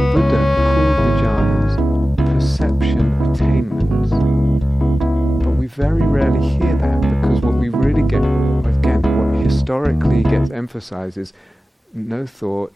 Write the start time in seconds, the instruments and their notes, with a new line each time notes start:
Already playing: fingered electric bass C#2, tenor saxophone B3
0.16 fingered electric bass C#2, tine electric piano C#3 G#3 B3 E4, tenor saxophone C#4
0.56 fingered electric bass C#2, tine electric piano C#3 G#3 B3 E4
0.97 fingered electric bass G#1, tine electric piano C#3 G#3 B3 E4
1.37 fingered electric bass G#1, tine electric piano C#3 G#3 B3 D#4
1.78 fingered electric bass C#2, tine electric piano C#3 G#3 B3 E4
2.18 fingered electric bass C#2, tine electric piano C#3 G#3 B3 E4
2.59 fingered electric bass C#2, tine electric piano C#3 G#3 B3 E4
2.80 tine electric piano C#3 G#3 B3 E4
2.99 fingered electric bass C#2
3.20 tine electric piano C#3 G#3 B3 E4
3.39 fingered electric bass C#2, tine electric piano C#3 G#3 B3 E4
3.71 tine electric piano C#3 G#3 B3 E4
3.80 fingered electric bass G#1
3.90 tine electric piano C#3 G#3 B3 F#4
4.11 tine electric piano C#3 G#3 B3 E4
4.20 fingered electric bass C#2
4.61 fingered electric bass C#2
4.81 tine electric piano C#3 G#3 B3 E4
5.00 fingered electric bass C#2, tine electric piano C#3 G#3 B3 E4
5.40 fingered electric bass C#2
5.81 fingered electric bass G#1
6.00 tine electric piano C#3 G#3 B3 E4
6.20 fingered electric bass C#2, tine electric piano C#3 G#3 B3 E4
6.61 fingered electric bass C#2, tine electric piano C#3 G#3 B3 E4
6.82 tine electric piano C#3 G#3 B3 C#4
7.02 fingered electric bass C#2
7.23 tine electric piano C#3 G#3 B3 E4
7.42 fingered electric bass C#2, tine electric piano C#3 G#3 B3 F#4
7.74 tine electric piano C#3 G#3 B3 E4
7.83 fingered electric bass G#1
7.93 tine electric piano C#3 G#3 B3 E4
8.14 tine electric piano C#3 G#3 B3 F#4
8.23 fingered electric bass C#2
8.64 fingered electric bass C#2
8.84 tine electric piano C#3 G#3 B3 E4
9.03 fingered electric bass C#2, tine electric piano C#3 G#3 B3 E4
9.45 fingered electric bass C#2
9.85 fingered electric bass D#2
10.04 fingered electric bass C#2, tine electric piano C#3 G#3 B3 E4
10.25 fingered electric bass C#2, tine electric piano C#3 G#3 B3 E4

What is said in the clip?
Buddha called the jhanas perception attainments. But we very rarely hear that because what we really get, again, what historically gets emphasized is no thought,